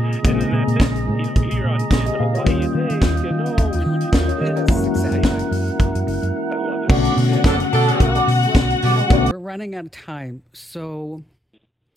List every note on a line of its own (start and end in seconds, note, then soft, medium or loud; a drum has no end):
0.00 0.15 A#2 medium
0.00 0.20 C#3 medium
0.00 0.21 G#3 medium
0.00 0.21 A#3 medium
0.00 0.22 C4 medium
0.00 0.25 F4 medium
0.00 2.42 G#4 medium
0.00 4.64 D#5 medium
0.00 2.42 A#5 medium
0.12 closed hi-hat soft
0.23 0.42 A#1 loud
0.23 2.42 C#3 medium
0.23 2.42 G#3 medium
0.23 2.43 A#3 medium
0.23 2.43 C4 medium
0.23 1.88 G#4 medium
0.23 kick loud
0.23 closed hi-hat medium
0.40 closed hi-hat soft
0.52 0.62 A#2 medium
0.67 0.75 A#2 medium
0.67 closed hi-hat soft
0.80 1.09 A#1 loud
0.80 kick loud
0.80 snare loud
0.80 closed hi-hat medium
0.96 closed hi-hat soft
1.08 1.26 A#2 loud
1.24 closed hi-hat soft
1.36 1.46 A#1 medium
1.36 kick loud
1.36 closed hi-hat medium
1.51 1.59 A#1 medium
1.51 closed hi-hat soft
1.64 1.81 A#2 medium
1.79 closed hi-hat soft
1.91 2.08 A#1 medium
1.91 kick loud
1.91 snare medium
1.91 closed hi-hat medium
2.06 2.18 G4 medium
2.06 2.18 D#5 medium
2.06 closed hi-hat medium
2.19 2.37 A#2 medium
2.19 2.34 G#4 soft
2.19 2.34 F5 medium
2.35 2.46 F4 soft
2.35 2.61 C#5 medium
2.35 closed hi-hat soft
2.44 2.64 D#2 loud
2.44 4.35 D#3 medium
2.44 4.36 G3 medium
2.44 4.36 A#3 medium
2.44 4.09 C#4 medium
2.44 4.10 F4 medium
2.44 4.66 F4 medium
2.44 4.66 G5 medium
2.44 kick loud
2.44 closed hi-hat medium
2.62 closed hi-hat soft
2.75 2.84 D#3 loud
2.90 2.98 D#3 medium
2.90 closed hi-hat soft
3.02 3.19 D#2 loud
3.02 kick loud
3.02 snare loud
3.02 closed hi-hat medium
3.17 closed hi-hat soft
3.31 3.48 D#3 medium
3.46 closed hi-hat soft
3.58 3.68 D#2 medium
3.58 kick medium
3.58 closed hi-hat medium
3.73 3.81 D#2 medium
3.73 closed hi-hat soft
3.86 4.03 D#3 medium
4.01 closed hi-hat soft
4.13 4.30 D#2 medium
4.13 4.28 C#4 soft
4.13 4.28 A#4 medium
4.13 kick loud
4.13 snare loud
4.13 closed hi-hat medium
4.28 4.40 F4 soft
4.28 4.40 C#5 medium
4.28 closed hi-hat soft
4.41 4.70 D#3 medium
4.41 4.56 G4 medium
4.41 4.55 D#5 medium
4.56 4.68 C#4 soft
4.56 4.82 A#4 medium
4.56 closed hi-hat soft
4.68 4.86 F#1 loud
4.68 6.85 E3 medium
4.68 6.85 G#3 medium
4.68 6.86 A#3 medium
4.68 6.86 C#4 medium
4.68 6.88 E4 medium
4.68 4.77 F4 medium
4.68 6.88 A#4 medium
4.68 6.88 F#5 medium
4.68 kick loud
4.68 closed hi-hat medium
4.77 6.90 F#4 medium
4.84 closed hi-hat soft
4.95 5.05 F#2 medium
4.95 open hi-hat soft
5.11 5.19 F#2 medium
5.11 closed hi-hat soft
5.23 5.41 F#1 loud
5.23 kick medium
5.23 snare loud
5.23 closed hi-hat medium
5.39 closed hi-hat soft
5.51 5.69 F#2 medium
5.51 open hi-hat medium
5.68 closed hi-hat soft
5.80 5.89 F#1 medium
5.80 kick loud
5.80 closed hi-hat medium
5.95 6.02 F#2 medium
5.95 closed hi-hat soft
6.07 6.17 F#1 loud
6.07 open hi-hat medium
6.23 6.30 F#2 medium
6.23 closed hi-hat soft
6.88 7.07 B1 loud
6.88 6.96 C#3 medium
6.88 9.06 A3 medium
6.88 7.15 B3 medium
6.88 9.06 B3 medium
6.88 9.06 C#4 medium
6.88 7.15 F#4 loud
6.88 9.31 F#4 loud
6.88 9.07 F#4 medium
6.88 7.16 A4 loud
6.88 7.16 D5 loud
6.88 9.31 F#5 loud
6.88 kick loud
6.88 crash loud
6.95 9.08 D3 medium
7.05 closed hi-hat medium
7.17 7.34 B2 loud
7.17 muted clean electric guitar stroke soft
7.17 open hi-hat medium
7.32 7.43 B3 soft
7.32 7.43 F#4 medium
7.32 7.43 A4 medium
7.32 7.43 D5 medium
7.32 closed hi-hat medium
7.44 7.62 F#1 loud
7.44 7.55 F#3 medium
7.44 7.65 B3 medium
7.44 7.55 D4 medium
7.44 7.61 F#4 medium
7.44 7.55 A4 loud
7.44 7.60 A4 loud
7.44 7.60 D5 loud
7.44 kick loud
7.44 snare loud
7.44 closed hi-hat medium
7.60 muted clean electric guitar stroke soft
7.60 closed hi-hat soft
7.72 7.90 B2 loud
7.72 8.09 F#3 loud
7.72 8.09 D4 loud
7.72 8.09 A4 loud
7.72 muted clean electric guitar stroke soft
7.72 open hi-hat medium
7.88 8.00 B3 medium
7.88 8.00 F#4 medium
7.88 7.99 A4 medium
7.88 7.99 D5 medium
7.88 closed hi-hat soft
8.00 8.18 B1 loud
8.00 kick loud
8.00 closed hi-hat medium
8.15 8.28 B3 medium
8.15 8.28 F#4 medium
8.15 8.28 A4 medium
8.15 8.28 D5 loud
8.15 closed hi-hat medium
8.27 8.45 B2 loud
8.27 muted clean electric guitar stroke soft
8.27 open hi-hat medium
8.43 muted clean electric guitar stroke soft
8.43 closed hi-hat medium
8.55 8.73 B1 medium
8.55 muted clean electric guitar stroke soft
8.55 kick loud
8.55 snare loud
8.55 closed hi-hat medium
8.70 muted clean electric guitar stroke medium
8.70 closed hi-hat medium
8.82 9.00 B2 medium
8.82 9.00 B3 medium
8.82 9.00 F#4 loud
8.82 8.99 A4 loud
8.82 8.98 D5 loud
8.82 open hi-hat medium
8.99 muted clean electric guitar stroke soft
8.99 closed hi-hat soft
9.09 9.28 B1 loud
9.09 9.31 D3 medium
9.09 9.31 A3 medium
9.09 9.31 B3 medium
9.09 9.31 B3 loud
9.09 9.31 C#4 medium
9.09 9.31 F#4 loud
9.09 9.31 F#4 medium
9.09 9.31 A4 loud
9.09 9.31 D5 loud
9.09 kick loud
9.09 closed hi-hat medium
9.26 closed hi-hat medium